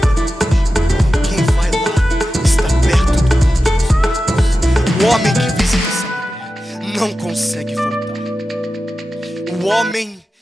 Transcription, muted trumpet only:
0.03 0.12 D5 medium
0.17 0.24 D5 medium
1.97 2.14 B4 medium
2.93 3.11 D5 medium
3.90 4.39 E5 medium
5.25 5.32 G5 medium
5.35 5.44 G5 medium
5.84 6.02 B4 medium
6.08 6.17 B4 medium
6.22 6.28 B4 medium
7.77 7.86 D5 medium
7.91 7.98 D5 medium
9.71 9.88 B4 medium

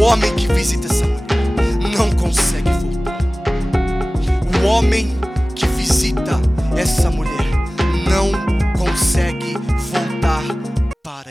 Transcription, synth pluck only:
0.22 0.43 D#3 medium
0.22 0.43 G#3 medium
0.22 0.43 C4 medium
0.22 0.43 F4 medium
0.49 1.24 C#3 loud
0.49 1.24 G#3 medium
0.49 1.24 A#3 medium
0.49 1.25 F4 loud
1.30 1.55 C#3 medium
1.30 1.56 G#3 medium
1.30 1.56 A#3 medium
1.30 1.56 F4 medium
1.57 1.95 C#3 loud
1.57 1.95 G#3 medium
1.57 1.95 A#3 medium
1.57 1.96 F4 loud
1.98 2.19 C#3 medium
1.98 2.19 G#3 medium
1.98 2.19 A#3 medium
1.98 2.19 F4 medium
2.38 2.59 D#3 medium
2.38 2.59 F#3 medium
2.38 2.59 C#4 medium
2.38 2.59 F4 medium
2.65 3.40 D#3 loud
2.65 3.41 F#3 loud
2.65 3.41 C#4 medium
2.65 3.41 F4 loud
3.46 3.72 D#3 medium
3.46 3.72 F#3 medium
3.46 3.72 C#4 medium
3.46 3.72 F4 medium
3.73 4.11 D#3 medium
3.73 4.12 F#3 medium
3.73 4.12 C#4 medium
3.73 4.12 F5 loud
4.14 4.35 D#3 medium
4.14 4.35 F#3 medium
4.14 4.35 C#4 medium
4.14 4.35 F4 medium
4.55 4.80 D#3 medium
4.55 4.80 A#3 medium
4.55 4.80 C4 medium
4.55 4.80 F#4 loud
4.81 5.57 D#3 loud
4.81 5.57 A#3 loud
4.81 5.57 C4 medium
4.81 5.57 F#4 loud
5.63 5.88 D#3 medium
5.63 5.88 A#3 medium
5.63 5.88 C4 medium
5.63 5.88 F#4 medium
5.90 6.28 D#3 loud
5.90 6.28 A#3 medium
5.90 6.28 C4 medium
5.90 6.28 F#4 loud
6.31 6.51 D#3 medium
6.31 6.51 A#3 medium
6.31 6.51 C4 medium
6.31 6.51 F#4 medium
6.71 6.92 D#3 medium
6.71 6.92 A#3 medium
6.71 6.92 C4 medium
6.71 6.92 F#4 medium
6.98 7.73 D#3 loud
6.98 7.73 G#3 medium
6.98 7.73 C4 medium
6.98 7.73 F4 loud
7.79 8.04 D#3 medium
7.79 8.04 G#3 medium
7.79 8.04 C4 medium
7.79 8.05 F4 medium
8.06 8.44 D#3 medium
8.06 8.44 G#3 medium
8.06 8.44 C4 medium
8.06 8.44 F4 loud
8.47 8.67 D#3 medium
8.47 8.67 G#3 medium
8.47 8.68 C4 medium
8.47 8.68 F4 medium
8.87 9.08 D#3 medium
8.87 9.08 G#3 medium
8.87 9.08 C4 medium
8.87 9.08 F4 medium
9.14 9.89 C#3 loud
9.14 9.89 G#3 loud
9.14 9.89 A#3 medium
9.14 9.89 F4 loud
9.95 10.20 C#3 medium
9.95 10.20 G#3 medium
9.95 10.21 A#3 medium
9.95 10.21 F4 medium
10.22 10.60 C#3 loud
10.22 10.60 G#3 medium
10.22 10.60 A#3 medium
10.22 10.61 F4 loud
10.64 10.84 C#3 medium
10.64 10.84 G#3 medium
10.64 10.84 A#3 medium
10.64 10.84 F4 medium

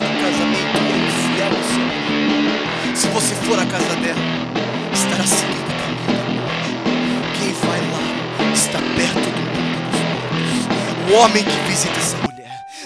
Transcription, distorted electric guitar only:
0.00 0.13 D3 medium
0.00 0.13 A3 medium
0.00 0.15 D4 loud
0.14 0.31 D3 loud
0.14 0.32 A3 loud
0.14 0.33 D4 loud
0.32 0.52 D3 medium
0.32 0.53 A3 medium
0.32 0.53 D4 medium
0.53 0.71 D3 medium
0.53 0.71 A3 loud
0.53 0.73 D4 loud
0.72 0.91 D3 medium
0.72 0.92 A3 medium
0.72 0.92 D4 loud
0.92 1.10 E2 loud
0.92 1.11 B2 loud
0.92 1.12 E3 medium
1.11 1.31 E2 loud
1.11 1.33 B2 loud
1.11 1.32 E3 loud
1.33 1.48 E2 medium
1.33 1.49 B2 loud
1.33 1.50 E3 loud
1.50 1.68 E2 medium
1.50 1.70 B2 medium
1.50 1.70 E3 loud
1.69 1.88 E2 medium
1.69 1.88 B2 medium
1.69 1.89 E3 medium
1.89 2.06 D3 loud
1.89 2.08 A3 loud
1.89 2.08 D4 loud
2.07 2.25 D3 medium
2.07 2.26 A3 loud
2.07 2.27 D4 loud
2.26 2.45 D3 medium
2.26 2.46 A3 medium
2.26 2.47 D4 medium
2.47 2.64 D3 medium
2.47 2.65 A3 medium
2.47 2.65 D4 medium
2.65 2.83 E2 medium
2.65 2.84 B2 loud
2.65 2.84 E3 loud
2.85 3.02 E2 medium
2.85 3.02 B2 medium
3.03 3.20 E2 medium
3.03 3.21 B2 medium
3.21 3.39 E2 medium
3.21 3.40 B2 medium
3.41 3.60 E2 medium
3.41 3.59 B2 medium
3.41 3.60 E3 loud
3.60 3.76 E2 medium
3.60 3.78 B2 medium
3.78 3.96 E2 medium
3.78 3.96 B2 medium
3.78 3.98 E3 loud
3.97 4.15 E2 medium
3.97 4.15 B2 medium
4.16 4.35 E2 loud
4.16 4.35 B2 medium
4.16 4.37 E3 loud
4.36 4.54 E2 medium
4.36 4.54 B2 medium
4.55 4.73 E2 medium
4.55 4.73 B2 medium
4.74 4.92 E2 medium
4.74 4.91 B2 medium
4.92 5.11 C3 loud
4.92 5.11 G3 loud
4.92 5.12 C4 loud
5.12 5.30 C3 medium
5.12 5.30 G3 medium
5.30 5.48 F#2 medium
5.30 5.48 C#3 medium
5.30 5.51 F#3 loud
5.49 5.68 F#2 medium
5.49 5.68 C#3 medium
5.69 5.87 E2 loud
5.69 5.87 B2 loud
5.69 5.89 E3 loud
5.88 6.06 E2 medium
5.88 6.07 B2 medium
6.09 6.26 E2 medium
6.09 6.27 B2 loud
6.28 6.45 E2 medium
6.28 6.46 B2 medium
6.47 6.65 E2 loud
6.47 6.65 B2 loud
6.47 6.66 E3 loud
6.66 6.84 E2 medium
6.66 6.84 B2 medium
6.86 7.04 E2 medium
6.86 7.04 B2 medium
6.86 7.05 E3 medium
7.05 7.20 E2 medium
7.05 7.22 B2 medium
7.21 7.41 E2 loud
7.21 7.42 B2 loud
7.21 7.42 E3 loud
7.42 7.60 E2 medium
7.42 7.61 B2 loud
7.63 7.80 E2 medium
7.63 7.81 B2 medium
7.82 7.98 E2 medium
7.82 7.99 B2 medium
7.99 8.17 E2 medium
7.99 8.17 B2 medium
7.99 8.19 E3 loud
8.18 8.37 E2 medium
8.18 8.37 B2 medium
8.39 8.58 D3 medium
8.39 8.58 A3 loud
8.39 8.58 D4 loud
8.59 8.76 D3 medium
8.59 8.77 A3 medium
8.76 8.95 E2 medium
8.76 8.96 B2 loud
8.76 8.96 E3 loud
8.97 9.15 E2 medium
8.97 9.15 B2 medium
9.17 9.34 E2 medium
9.17 9.35 B2 loud
9.35 9.53 E2 medium
9.35 9.53 B2 medium
9.54 9.72 E2 medium
9.54 9.73 B2 medium
9.54 9.74 E3 loud
9.74 9.91 E2 medium
9.74 9.91 B2 medium
9.92 10.10 E2 medium
9.92 10.11 B2 medium
9.92 10.11 E3 medium
10.11 10.29 E2 medium
10.11 10.30 B2 medium
10.31 10.50 E2 loud
10.31 10.50 B2 medium
10.31 10.51 E3 loud
10.52 10.69 E2 medium
10.52 10.69 B2 medium
10.71 10.86 E2 medium
10.71 10.86 B2 medium
10.87 11.06 E2 medium
10.87 11.06 B2 loud
11.07 11.26 C3 medium
11.07 11.26 G3 loud
11.07 11.27 C4 loud
11.27 11.45 C3 medium
11.27 11.45 G3 loud
11.47 11.65 F#2 medium
11.47 11.65 C#3 medium
11.47 11.66 F#3 loud
11.66 11.84 F#2 medium
11.66 11.84 C#3 medium
11.84 12.02 E2 loud
11.84 12.02 B2 loud
11.84 12.04 E3 loud
12.03 12.21 E2 medium
12.03 12.21 B2 medium
12.22 12.26 E2 medium
12.22 12.26 B2 medium

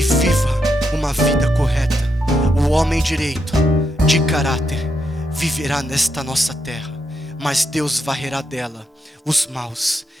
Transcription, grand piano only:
0.00 0.11 G4 medium
0.10 0.26 D3 medium
0.10 0.26 A#3 soft
0.10 0.26 C4 medium
0.10 0.26 E4 medium
0.10 0.28 A#4 medium
0.26 0.64 C5 medium
0.62 0.97 D5 medium
1.18 1.34 D3 medium
1.18 1.35 A#3 medium
1.18 1.35 C4 medium
1.18 1.35 G#4 medium
1.18 2.96 D5 loud
2.28 2.44 D3 medium
2.28 2.44 A#3 medium
2.28 2.44 C4 medium
2.28 2.44 G#4 medium
3.53 3.76 D#2 medium
3.53 3.76 D#3 medium
3.53 3.77 D4 medium
3.53 3.77 G4 medium
3.53 3.75 D#5 medium
3.99 8.51 D#2 medium
3.99 8.53 D3 medium
3.99 8.52 D#3 medium
3.99 8.54 G4 medium
3.99 8.49 D#5 medium

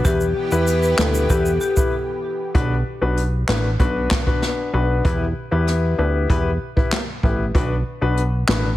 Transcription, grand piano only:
0.05 0.24 B3 medium
0.05 0.24 E4 medium
0.05 0.24 G4 medium
0.05 0.24 B4 loud
0.51 0.95 B3 medium
0.51 0.95 E4 medium
0.51 0.95 G4 medium
0.51 0.95 B4 medium
0.98 1.27 B3 medium
0.98 1.27 E4 medium
0.98 1.27 G4 medium
0.98 1.27 B4 medium
1.29 1.49 B3 loud
1.29 1.49 E4 medium
1.29 1.49 G4 medium
1.29 1.49 B4 loud
1.76 1.92 B3 medium
1.76 1.92 E4 medium
1.76 1.92 G4 medium
1.76 1.92 B4 medium
2.54 2.74 B3 medium
2.54 2.74 D4 medium
2.54 2.74 F#4 medium
2.54 2.74 B4 loud
3.01 3.20 B3 medium
3.01 3.21 D4 medium
3.01 3.21 F#4 medium
3.01 3.21 B4 medium
3.48 3.67 B3 medium
3.48 3.67 D4 medium
3.48 3.67 F#4 medium
3.48 3.68 B4 medium
3.79 4.23 B3 medium
3.79 4.23 D4 medium
3.79 4.23 F#4 medium
3.79 4.23 B4 loud
4.26 4.70 B3 medium
4.26 4.70 D4 medium
4.26 4.70 F#4 medium
4.26 4.70 B4 medium
4.73 5.02 B3 medium
4.73 5.02 D4 medium
4.73 5.02 F#4 medium
4.73 5.02 B4 medium
5.05 5.24 B3 medium
5.05 5.24 E4 medium
5.05 5.24 G4 medium
5.05 5.24 B4 loud
5.51 5.95 B3 medium
5.51 5.95 E4 medium
5.51 5.95 G4 medium
5.51 5.95 B4 medium
5.98 6.27 B3 medium
5.98 6.27 E4 medium
5.98 6.27 G4 medium
5.98 6.27 B4 medium
6.29 6.49 B3 medium
6.29 6.49 E4 medium
6.29 6.49 G4 medium
6.29 6.49 B4 loud
6.76 6.95 B3 medium
6.76 6.96 E4 medium
6.76 6.96 G4 medium
6.76 6.96 B4 medium
7.23 7.42 B3 medium
7.23 7.42 E4 medium
7.23 7.43 G4 medium
7.23 7.43 B4 medium
7.54 7.74 B3 medium
7.54 7.74 D4 medium
7.54 7.74 F#4 medium
7.54 7.74 B4 loud
8.01 8.20 B3 medium
8.01 8.21 D4 medium
8.01 8.21 F#4 medium
8.01 8.21 B4 medium
8.48 8.67 B3 medium
8.48 8.67 D4 medium
8.48 8.68 F#4 medium
8.48 8.68 B4 medium

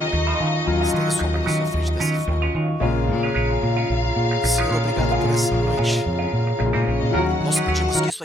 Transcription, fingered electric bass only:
0.13 0.32 D#2 loud
0.40 0.60 D#3 loud
0.67 0.86 D#2 medium
0.94 1.13 D#3 medium
1.21 1.40 D#2 medium
1.47 1.66 D#3 loud
1.74 1.93 D#2 loud
2.00 2.20 D#3 medium
2.27 2.47 D#2 loud
2.55 2.74 D#3 medium
2.81 3.10 A#1 medium
3.09 3.28 A#2 medium
3.35 3.55 A#1 medium
3.63 3.82 A#2 loud
3.90 4.09 A#1 loud
4.16 4.36 A#2 loud
4.44 4.63 A#1 loud
4.70 4.90 A#2 medium
4.97 5.17 A#1 medium
5.24 5.44 A#2 medium
5.51 5.71 A#1 loud
5.79 5.98 A#2 medium
6.06 6.25 F2 medium
6.33 6.52 A#2 medium
6.60 6.71 A#1 medium
6.75 6.83 A#2 medium
6.87 6.98 A#1 medium
7.03 7.11 A#2 medium
7.14 7.33 D#2 loud
7.41 7.60 D#3 medium
7.67 7.87 D#2 medium
7.95 8.10 D#3 medium

